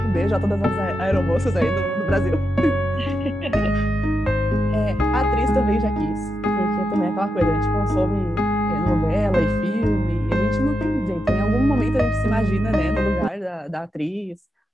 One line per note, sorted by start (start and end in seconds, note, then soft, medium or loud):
0.00 1.08 F#1 medium
0.00 0.63 F#3 soft
0.00 0.60 A4 medium
0.15 1.11 C#4 soft
0.64 1.60 F#3 soft
0.64 1.64 A4 medium
1.11 1.80 F#1 medium
1.11 2.08 C#4 soft
1.61 2.56 F#3 soft
1.61 2.56 C#5 medium
2.08 3.50 F#1 medium
2.08 3.05 C#4 soft
2.57 3.51 F#3 soft
2.57 3.57 C#5 medium
3.06 3.53 C#4 soft
3.53 4.22 G#1 medium
3.53 4.50 G#3 soft
3.53 4.22 D#5 medium
4.03 4.98 D#4 soft
4.26 4.95 G#1 medium
4.26 5.01 C5 medium
4.51 5.46 G#3 soft
4.98 5.96 C2 medium
4.98 5.94 D#4 soft
4.98 5.22 G#4 medium
5.23 6.40 G#4 medium
5.48 6.44 G#3 soft
5.96 6.89 G#1 medium
5.96 6.92 D#4 soft
6.44 8.34 G#3 soft
6.44 7.37 G#4 medium
6.93 7.88 D#4 soft
7.41 8.82 G#1 medium
7.41 11.24 D#3 medium
7.41 8.36 G#4 medium
7.89 8.85 D#4 soft
8.37 9.34 G#3 soft
8.37 9.37 G#4 medium
8.85 9.54 G#1 medium
8.85 9.81 D#4 medium
9.34 10.30 G#3 soft
9.34 10.30 C5 medium
9.83 11.24 G#1 medium
9.83 10.79 D#4 soft
10.31 11.27 G#3 soft
10.31 11.31 C5 medium
10.81 11.76 D#4 soft
11.27 11.97 G#1 medium
11.27 12.24 G#3 medium
11.27 11.98 D#5 medium
11.77 12.71 D#4 soft
11.99 12.73 G#1 medium
11.99 12.72 D#5 medium
12.25 13.20 G#3 soft
12.73 13.18 C2 medium
12.73 13.28 D#4 soft
12.73 12.98 D#5 medium
12.96 13.28 C5 medium
13.21 13.28 G#3 soft